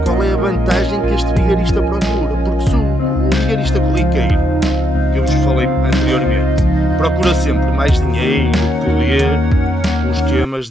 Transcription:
Already playing: A#3 C#4 A#4 D#5
0.06 A#1 A#2 F4 G#5, closed hi-hat
0.38 G#3
0.55 A#1
0.71 C#4, snare, closed hi-hat
1.03 A#1 F4
1.36 A#1 F3, kick, closed hi-hat
1.69 C2 C#4, kick
2.01 A#1 G#3, snare, closed hi-hat
2.34 A#1 C#4
2.67 C#2 C#3 D#4 F4 C5 F5, kick, closed hi-hat
2.99 C4
3.16 C#2
3.32 D#4, snare, closed hi-hat
3.64 C#2 F4
3.97 C#2 F3, closed hi-hat
4.30 D#4, kick
4.62 C#2 C4, snare, closed hi-hat
4.95 C#2 D#4
5.27 C#2 C#3 F4 D#5, closed hi-hat
5.60 C4
5.77 C#2
5.92 D#4, snare, closed hi-hat
6.25 C#2 F4
6.58 C#2 F3, kick, closed hi-hat
6.91 D#2 D#4
7.23 C#2 C4, snare, closed hi-hat
7.56 C#2 D#4
7.88 D#2 D#3 F#4 A#4 C#5 F#5, kick, closed hi-hat
8.21 A#3
8.37 D#2
8.53 C#4, snare, closed hi-hat
8.87 D#2 F#4
9.19 D#2 A#3, closed hi-hat
9.51 F2 C#4, kick
9.84 D#2 A#3, snare, closed hi-hat
10.17 D#2 C#4

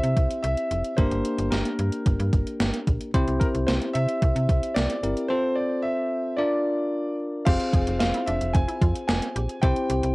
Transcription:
Already playing: C4 E4 G4 C5 E5
0.03 C3, closed hi-hat
0.17 C2, kick, closed hi-hat
0.31 closed hi-hat
0.43 C2 E5, closed hi-hat
0.57 closed hi-hat
0.71 F1, closed hi-hat
0.84 closed hi-hat
0.97 G1 A#3 D4 G4 A#4 C5, kick, closed hi-hat
1.11 G1, closed hi-hat
1.25 closed hi-hat
1.38 G1, closed hi-hat
1.50 G1 A#4, snare, closed hi-hat
1.65 closed hi-hat
1.79 G2, closed hi-hat
1.92 closed hi-hat
2.06 G1, kick, closed hi-hat
2.19 G2, closed hi-hat
2.33 G1, kick, closed hi-hat
2.47 closed hi-hat
2.60 G1, snare, closed hi-hat
2.74 closed hi-hat
2.87 A#1, kick, closed hi-hat
3.01 closed hi-hat
3.14 C2 C4 E4 G4 C5, kick, closed hi-hat
3.28 C2, closed hi-hat
3.40 A#4, kick, closed hi-hat
3.55 C2, closed hi-hat
3.67 C2 C5, snare, closed hi-hat
3.82 closed hi-hat
3.93 C3 E5, closed hi-hat
4.09 closed hi-hat
4.22 C2, kick, closed hi-hat
4.36 C3, closed hi-hat
4.49 C2, kick, closed hi-hat
4.63 closed hi-hat
4.75 C2 D5, snare, closed hi-hat
4.90 closed hi-hat
5.03 G1 C4 E4 G4 A#4, closed hi-hat
5.17 closed hi-hat
5.28 C4 F4 A4 C5
5.55 D5
5.82 E5
6.37 D4 F4 A#4 D5
7.45 F1 C4 F4 G4 G#4 C5 F5, kick, closed hi-hat, crash
7.60 closed hi-hat
7.73 F1 G#4, kick, closed hi-hat
7.87 F1, closed hi-hat
7.99 F1 F5, snare, closed hi-hat
8.14 E4, closed hi-hat
8.26 F1 D4 E5, closed hi-hat
8.41 F1, closed hi-hat
8.53 F1 C4 G#5, kick, closed hi-hat
8.68 E4, closed hi-hat
8.81 F2 F4, kick, closed hi-hat
8.95 closed hi-hat
9.08 F1 G#4 G#5, snare, closed hi-hat
9.22 closed hi-hat
9.36 A#1 G4, closed hi-hat
9.49 closed hi-hat
9.62 C2 C4 E4 G4 C5 G5, kick, closed hi-hat
9.76 closed hi-hat
9.90 C2 G4, closed hi-hat
10.03 C2, closed hi-hat

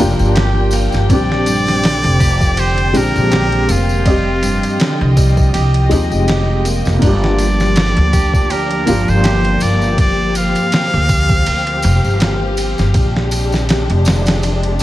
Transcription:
Already playing: F3 A#3 D4 G5
0.00 F1 F3 D4 F4 G4
0.19 G1, tambourine
0.35 G4, snare, ride, tambourine
0.71 A#3, ride, tambourine
0.92 G1, snare, tambourine
1.09 A#1 D3 G3 C4 D4 D5, kick, ride, tambourine
1.14 G4
1.32 snare
1.46 G2, ride, tambourine
1.66 snare, tambourine
1.83 D3, snare, ride, tambourine
2.04 F1, ride
2.20 G4, kick, ride, tambourine
2.41 kick, tambourine
2.57 G4 C5, ride, tambourine
2.78 ride
2.93 A#1 F3 G#3 C4 D4 G4 A#4, ride, tambourine
3.16 A#1, tambourine
3.31 G4, snare, ride, tambourine
3.52 ride
3.68 F1 A#3 F4, ride, tambourine
3.89 tambourine
4.05 F3 G3 C4 D#5, kick, ride, tambourine
4.10 G4
4.42 G2, ride, tambourine
4.63 ride, tambourine
4.79 D3, snare, ride, tambourine
5.01 C2
5.17 G3, kick, ride, tambourine
5.37 kick, tambourine
5.54 C2 G4, ride, tambourine
5.74 ride
5.89 D#2 F3 G#3 C4 D#4 G4, ride, tambourine
6.12 F1, tambourine
6.28 G4, snare, ride, tambourine
6.65 A#3, ride, tambourine
6.85 F1, snare, tambourine
6.99 G1 G3 A#3 D4 G4, kick, ride, tambourine
7.04 F4 G4 D5
7.24 snare
7.39 G2, ride, tambourine
7.60 snare, tambourine
7.76 D3, snare, ride, tambourine
7.97 D2, ride
8.13 G4, kick, ride, tambourine
8.33 kick, tambourine
8.50 G4 A#4, ride, tambourine
8.71 ride
8.86 G1 F3 A#3 D4 F4 G4, ride, tambourine
9.08 G1 C5, tambourine
9.24 G4, snare, ride, tambourine
9.45 ride
9.60 G1 A#3 D5, ride, tambourine
9.82 tambourine
9.97 C4 D5, kick, ride, tambourine
10.35 F5, ride, tambourine
10.55 ride, tambourine
10.72 snare, ride, tambourine
10.93 D2
11.09 kick, ride, tambourine
11.28 kick, tambourine
11.46 D2, ride, tambourine
11.67 ride
11.82 F1, ride, tambourine
12.04 G1, tambourine
12.20 snare, ride, tambourine
12.57 ride, tambourine
12.78 G1, snare, tambourine
12.94 A#1 C3 G#3 D4, kick, ride, tambourine
13.17 snare
13.31 ride, tambourine
13.52 snare, tambourine
13.69 snare, ride, tambourine
13.90 F1, ride
14.05 snare, ride, tambourine
14.26 snare, ride, tambourine
14.43 ride, tambourine
14.63 ride

